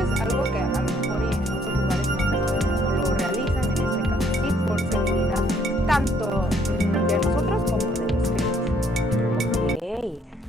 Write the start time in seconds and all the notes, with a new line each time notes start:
Already playing: G1 C3 F3 G3 A#3 D4 F4 G4 C5 F6
0.16 closed hi-hat, claves, shaker
0.28 C2 A#3 D4 F4, closed hi-hat, high conga, shaker
0.32 G4 C5
0.46 claves, shaker
0.74 C2, closed hi-hat, high conga, shaker
0.88 snare, closed hi-hat, shaker
1.03 closed hi-hat, claves, shaker
1.18 C2
1.32 kick, closed hi-hat, high conga, low conga, shaker
1.46 closed hi-hat, shaker
1.62 shaker
1.74 C2, high conga
1.90 snare, shaker
2.04 closed hi-hat, shaker
2.19 G1, high conga, claves, shaker
2.31 A#3 D4 F4 G4 C5
2.48 closed hi-hat, shaker
2.58 F1 G3 A3 D4 F4, kick, closed hi-hat, high conga, shaker
2.63 G4 C5
2.77 shaker
3.05 F1, closed hi-hat, high conga, shaker
3.19 snare, closed hi-hat, shaker
3.34 closed hi-hat, shaker
3.47 F1, kick
3.63 closed hi-hat, high conga, low conga, shaker
3.74 A3 D4 F4, closed hi-hat, shaker
3.78 G4 C5
3.92 shaker
4.05 F1, kick, high conga
4.21 snare, shaker
4.34 closed hi-hat, claves, shaker
4.49 F2, high conga, shaker
4.78 closed hi-hat, claves, shaker
4.89 F1 A3 D4 F4, closed hi-hat, high conga, shaker
4.94 G4 C5
5.07 closed hi-hat, claves, shaker
5.35 F1, closed hi-hat, high conga, shaker
5.50 snare, closed hi-hat, shaker
5.65 closed hi-hat, claves, shaker
5.78 F1
5.93 kick, closed hi-hat, high conga, low conga, shaker
6.07 closed hi-hat, shaker
6.23 shaker
6.36 F1, high conga
6.51 snare, closed hi-hat, shaker
6.65 closed hi-hat, shaker
6.80 F2, closed hi-hat, high conga, claves, shaker
6.93 A3 D4 F4 G4 C5
7.09 closed hi-hat, shaker
7.21 A#1 C3 F3 A#3 D4 F4 A4, kick, closed hi-hat, high conga, shaker
7.25 A4 C5
7.38 shaker
7.67 A#1, high conga, shaker
7.80 closed hi-hat, shaker
7.96 closed hi-hat, shaker
8.09 A#1, kick
8.24 closed hi-hat, high conga, low conga, shaker
8.36 A#3 D4 F4, snare, closed hi-hat, shaker
8.41 A4 C5
8.54 closed hi-hat, shaker
8.67 A#1, kick, high conga
8.83 closed hi-hat, shaker
8.96 closed hi-hat, claves, shaker
9.11 A#2, high conga, shaker
9.40 closed hi-hat, claves, shaker
9.51 A#1 A#3 D4 F4, closed hi-hat, high conga, shaker
9.55 A4 C5
9.69 claves, shaker